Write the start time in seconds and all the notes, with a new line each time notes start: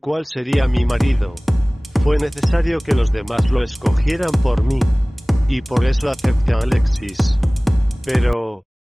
0.53 kick, closed hi-hat
0.77 kick
0.90 closed hi-hat
1.00 kick, closed hi-hat
1.37 closed hi-hat
1.48 kick, closed hi-hat
1.85 closed hi-hat
1.96 kick, closed hi-hat
2.19 closed hi-hat
2.32 closed hi-hat
2.38 closed hi-hat
2.43 kick, closed hi-hat
2.80 closed hi-hat
2.91 kick, closed hi-hat
3.28 closed hi-hat
3.38 kick, closed hi-hat
3.75 closed hi-hat
3.86 kick, closed hi-hat
4.10 closed hi-hat
4.23 closed hi-hat
4.28 closed hi-hat
4.34 kick, closed hi-hat
4.58 kick
4.71 closed hi-hat
4.81 kick, closed hi-hat
5.18 closed hi-hat
5.29 kick, closed hi-hat
5.66 closed hi-hat
5.77 kick, closed hi-hat
6.01 closed hi-hat
6.14 closed hi-hat
6.19 closed hi-hat
6.24 kick, closed hi-hat
6.48 kick
6.61 closed hi-hat
6.72 kick, closed hi-hat
6.96 closed hi-hat
7.09 closed hi-hat
7.19 kick, closed hi-hat
7.43 kick, closed hi-hat
7.56 closed hi-hat
7.67 kick, closed hi-hat
7.91 closed hi-hat
8.04 closed hi-hat
8.09 closed hi-hat
8.15 kick, closed hi-hat